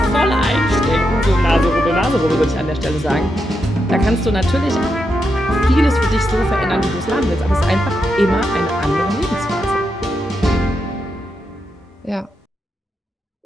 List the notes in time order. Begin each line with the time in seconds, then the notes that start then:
Already playing: G#3 C4 D#4 E4 A#4
0.02 C2 G#3, ride
0.06 G#4
0.28 C4 C5
0.42 G#1 A#3 A#4, snare, hi-hat pedal, ride
0.69 G3 G#3 C4 D4 F4 G#4 A4, kick
0.83 F1 A3 A4, ride
1.10 A#3 A#4
1.22 G1 C4 C5, hi-hat pedal, ride
1.48 G3 C4 C#4 D4 F4 A4 C#5, ride
1.62 A1 D4 D5, ride
1.89 F4 F5
2.02 A#1, hi-hat pedal, ride
2.17 snare
2.28 G3 C4 D4 F4 C5, snare, ride
2.42 C2, ride
2.82 D2, hi-hat pedal, ride
3.09 F#3 B3 D4 E4 G#4, ride
3.22 E2
3.36 snare
3.50 snare
3.62 G#2, hi-hat pedal, high tom
3.76 high tom
3.89 G3 A3 C4 E4 G4, high tom
4.02 A2, kick, snare, crash
4.29 kick
4.42 F2 F4, hi-hat pedal, ride
4.68 A3 C4 D#4 E4 G4, ride
4.82 E2 E4, snare, ride
5.09 F4, muted upright bass stroke, kick
5.22 C2 G4, hi-hat pedal, ride
5.48 A3 C4 E4 G4 G#4, kick
5.62 D2 A4, ride
5.67 A4
5.89 A#4
6.02 G1 A4, hi-hat pedal, ride
6.06 A4
6.27 F#4, ride
6.41 C2 G4
6.69 A3 C4 E4 G4
6.82 E2, hi-hat pedal, ride
7.08 A#3 D4 F4 A4, muted upright bass stroke, ride
7.22 D2, ride
7.49 D4, kick
7.62 G2 F4, hi-hat pedal, ride
7.89 A4, snare
8.02 A2 A#4, ride
8.28 A#3 D4 F4 A4, kick
8.42 F2 G4, hi-hat pedal, ride
8.68 F4, ride
8.83 G2 G4, ride
9.09 A#3, snare
9.22 A#2 D4, hi-hat pedal, ride
9.49 F4, snare, ride
9.62 A2 G4, ride
10.02 G2 A#3 D4 F4 G4, hi-hat pedal, ride
10.30 snare, ride
10.42 F1 F3 A3 C4 D4 F4 G4, kick, snare, crash